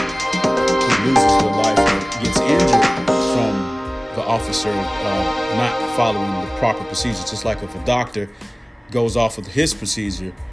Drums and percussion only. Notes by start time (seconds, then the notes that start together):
0.09 closed hi-hat, tambourine
0.20 open hi-hat
0.32 closed hi-hat, tambourine, high conga
0.44 kick, closed hi-hat, tambourine
0.57 closed hi-hat, tambourine
0.68 open hi-hat, high conga
0.81 closed hi-hat, tambourine
0.92 kick, clap, closed hi-hat
1.06 tambourine, high conga
1.16 open hi-hat
1.29 closed hi-hat, tambourine
1.39 kick, closed hi-hat, tambourine, high conga
1.53 tambourine
1.64 open hi-hat
1.76 closed hi-hat, tambourine, high conga
1.87 kick, clap, closed hi-hat, tambourine
2.01 closed hi-hat, tambourine
2.12 open hi-hat
2.24 closed hi-hat, tambourine, high conga
2.36 kick, closed hi-hat, tambourine
2.49 closed hi-hat, tambourine
2.59 clap, open hi-hat, high conga
2.73 closed hi-hat, tambourine
2.83 kick, clap, closed hi-hat, tambourine
2.96 kick, tambourine, high conga
3.08 kick, crash
3.21 tambourine